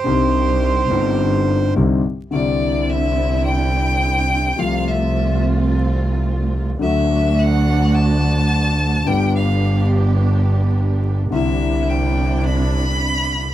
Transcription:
<<
  \new Staff \with { instrumentName = "Violin" } { \time 4/4 \key c \minor \tempo 4 = 106 g'2. r4 | \key c \major d''4 e''4 g''2 | f''8 e''4 r2 r8 | e''4 fis''4 a''2 |
g''8 f''4 r2 r8 | e''4 g''4 b''2 | }
  \new Staff \with { instrumentName = "Bandoneon" } { \time 4/4 \key c \minor c''2. r4 | \key c \major r1 | r1 | r1 |
r1 | r1 | }
  \new Staff \with { instrumentName = "String section" } { \time 4/4 \key c \minor r1 | \key c \major <c' d' e'>1 | <a c' f'>1 | <a d' fis'>1 |
<b d' g'>1 | <c' d' e'>1 | }
  \new Staff \with { instrumentName = "Grand piano" } { \clef bass \time 4/4 \key c \minor <c, c g c' d' ees'>4. <g,, g, g c' d' ees'>4. <c, c d g c' ees'>8 r8 | \key c \major <c, c d g c' e'>1 | <c, c f a f'>1 | <d, d fis a fis'>1 |
<g,, g, d g b g'>1 | <c, c d g c' e'>1 | }
  \new Staff \with { instrumentName = "Double bass" } { \clef bass \time 4/4 \key c \minor c,4. g,,4. c,8 r8 | \key c \major c,1 | c,1 | d,1 |
g,,1 | c,1 | }
>>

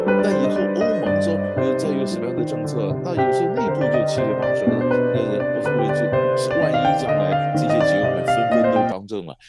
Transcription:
<<
  \new Staff \with { instrumentName = "Grand piano" } { \time 3/4 \key c \minor \tempo 4 = 122 << { b'16 d''16 c''16 ees''16 d''8 ees''8 d''4 | c''2 r4 | g'8. bes'16 c''16 d''16 ees''8 c''8 d''8~ | d''16 c''16 b'8 c''8 d''8 b'16 g'16 d''8 |
c''8. d''16 ees''16 f''16 g''8 ees''8 f''8~ | f''16 ees''16 d''8 ees''8 f''8 ees''16 c''16 g''8 | } \\ { d'2 r4 | ees'2. | c'2. | d'2. |
c'2. | c'2. | } >> }
  \new Staff \with { instrumentName = "Grand piano" } { \clef bass \time 3/4 \key c \minor g2 g,4 | c8 g8 f8 ees8 d8 c8 | c4 d4 c4 | b,4 c4 d4 |
c4 ees4 d4 | ees4 c4 bes,4 | }
>>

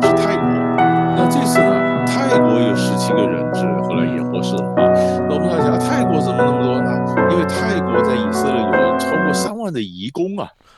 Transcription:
<<
  \new Staff \with { instrumentName = "Upright piano" } { \time 3/4 \key b \phrygian \tempo 4 = 76 << { e''4 fis''4 e''4 | b'4 b'4. r8 | dis''4 a'4 b'4 | c''4 b'4 c''4 | } \\ { g'4. r4. | dis'4 dis'4. r8 | fis'4. r4. | a'4. r4. | } >> }
  \new Staff \with { instrumentName = "Upright piano" } { \clef bass \time 3/4 \key b \phrygian e,8 b,8 e8 b8 g8 b,8 | b,8 fis8 b,8 fis8 b,8 fis8 | fis,8 fis8 b,8 fis8 b,8 fis8 | fis,8 fis8 a8 fis'8 c'8 fis8 | }
>>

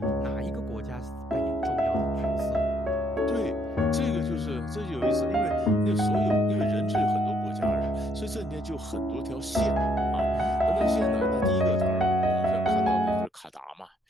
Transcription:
\new Staff \with { instrumentName = "Grand piano" } { \time 3/4 \key cis \minor \tempo 4 = 95 << { cis''2 e''8 fis''16 e''16~ | e''8 e''16 dis''16 e''8 cis''8 cis''8. r16 | cis''2 dis''8 eis''16 dis''16~ | dis''8 fis''16 e''16 dis''8 e''8 fis''8. r16 |
e''2. | \tuplet 3/2 { e''8 gis''8 fis''8 e''8 fis''8 e''8 dis''8 cis''8 b'8 } | \tuplet 3/2 { cis''8 dis''8 e''8 fis''8 dis''8 e''8 fis''8 gis''8 dis''8 } | } \\ { cis,2 <cis' e' gis'>4 | cis,2 <cis' e' a'>4 | dis,2 <cis' dis' g'>4 | gis,4 gis,2 |
cis,2 <cis' e'>4 | cis,2 <a cis' e'>4 | fis,2 <a fis' gis'>4 | } >> }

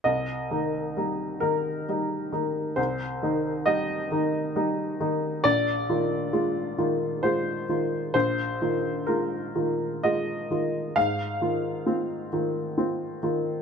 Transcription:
<<
  \new Staff \with { instrumentName = "Upright piano" } { \time 3/4 \key c \minor \tempo 4 = 66 ees''4. bes'4. | c''4 ees''4. r8 | d''2 c''4 | c''4 bes'4 ees''4 |
f''2. | }
  \new Staff \with { instrumentName = "Upright piano" } { \clef bass \time 3/4 \key c \minor c,8 <ees ees'>8 <g ees'>8 <ees ees'>8 <g ees'>8 <ees ees'>8 | c,8 <ees ees'>8 <g ees'>8 <ees ees'>8 <g ees'>8 <ees ees'>8 | bes,,8 <ees f'>8 <aes f'>8 <ees f'>8 <aes f'>8 <ees f'>8 | bes,,8 <ees f'>8 <aes f'>8 <ees f'>8 <aes f'>8 <ees f'>8 |
aes,8 <ees f'>8 <c' f'>8 <ees f'>8 <c' f'>8 <ees f'>8 | }
>>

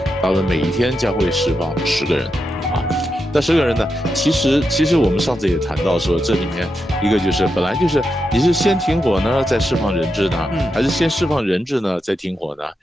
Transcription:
<<
  \new Staff \with { instrumentName = "Soft synth lead" } { \time 4/4 \key fis \dorian \tempo 4 = 105 cis''8 a'4 a'8 b'8 a'4 r8 | r8 fis''4 r8 e''4 cis''4 | cis''8 a'4 a'8 b'8 a'4 r8 | fis''8 fis''8 a''4 gis''8 fis''4 e''8~ |
e''4 cis''8 dis''8 e''4. r8 | }
  \new Staff \with { instrumentName = "Clean electric guitar" } { \time 4/4 \key fis \dorian <fis cis' e' a'>4. <cis' e' a'>8 <fis cis' e' a'>4 <fis cis' e' a'>4 | <e b dis' gis'>2 <e b gis'>4 <e b dis' gis'>4 | <a cis' e'>2 <a cis' e' gis'>4 <a cis' e' gis'>4 | <fis cis' e' a'>4. <cis' e' a'>8 <fis cis' e' a'>4 <fis cis' e' a'>4 |
<fis cis' e' a'>4. <cis' e' a'>8 <fis cis' e' a'>4 <fis cis' e' a'>4 | }
  \new Staff \with { instrumentName = "Fingered electric bass" } { \clef bass \time 4/4 \key fis \dorian fis,,8 fis,,4 a,,8 fis,,8 a,,4 fis,,8 | e,,8 e,,4 gis,,8 e,,8 gis,,4 gis,,8 | a,,8 a,,4 cis,8 a,,8 cis,4 e,,8 | fis,,8 fis,,4 a,,8 fis,,8 a,,4 e,,8 |
fis,,8 fis,,8 cis,8 a,,8 cis,8 a,,4 fis,,8 | }
  \new DrumStaff \with { instrumentName = "Drums" } \drummode { \time 4/4 <hh bd>8 hh16 <hh bd sn>16 sn8 hh16 hh16 <hh bd>16 hh16 <hh bd>16 hh16 sn8 hh16 hh16 | <hh bd>8 hh16 <hh bd>16 sn16 hh16 hh16 hh16 hh8 <hh bd>16 hh16 sn16 hh16 <hh bd>16 hh16 | <hh bd>16 hh16 hh16 <hh bd>16 sn8 <hh bd>16 hh16 <hh bd>16 hh16 <hh bd>16 hh16 sn8 hh16 hh16 | <hh bd>8 hh16 <hh bd sn>16 sn8 hh16 hh16 hh16 hh16 <hh bd>16 hh16 sn8 <hh bd>16 hh16 |
<hh bd>16 hh16 hh16 <hh bd sn>16 sn8 hh16 hh16 <hh bd>8 <hh bd>16 hh16 sn8 hh16 hh16 | }
>>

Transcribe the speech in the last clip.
他们每一天将会释放十个人。啊，那十个人呢？其实，其实我们上次也谈到说，这里面一个就是本来就是你是先停火呢，再释放人质呢，嗯，还是先释放人质呢，再停火呢？